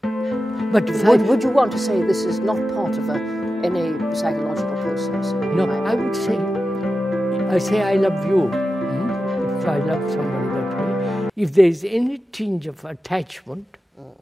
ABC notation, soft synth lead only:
X:1
M:4/4
L:1/8
Q:1/4=106
K:Am
V:1 name="Soft synth lead"
c B2 A2 B2 A | c4 z2 d2 | c B2 A2 G2 B | c4 z2 d2 |
c B2 A2 B2 A |]